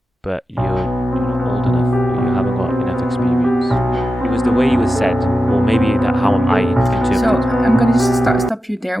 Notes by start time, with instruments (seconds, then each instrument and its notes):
0.56 grand piano B1, cello section B2
0.85 grand piano B3
1.12 grand piano C4
1.40 grand piano B3
1.66 grand piano B2
1.93 grand piano G4
2.18 grand piano B2
2.44 grand piano B3
2.69 grand piano C4
2.94 grand piano B3
3.19 grand piano B2
3.44 grand piano G4
3.70 grand piano B1
3.96 grand piano B3
4.21 grand piano C4
4.45 grand piano B3
4.71 grand piano F#2
4.95 grand piano A4
5.22 grand piano F#2
5.48 grand piano B3
5.73 grand piano C4
5.99 grand piano B3
6.24 grand piano F#2
6.51 grand piano A4
6.76 grand piano B1, cello section B2
7.01 grand piano B3
7.27 grand piano C4
7.51 grand piano B3
7.75 grand piano B2
8.00 grand piano G4
8.26 grand piano B2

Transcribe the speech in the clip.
but you're you're not old enough, or you haven't got enough experience. It was the way it was said, or maybe that how am I in, interpreted. So I'm going to just start stop you there.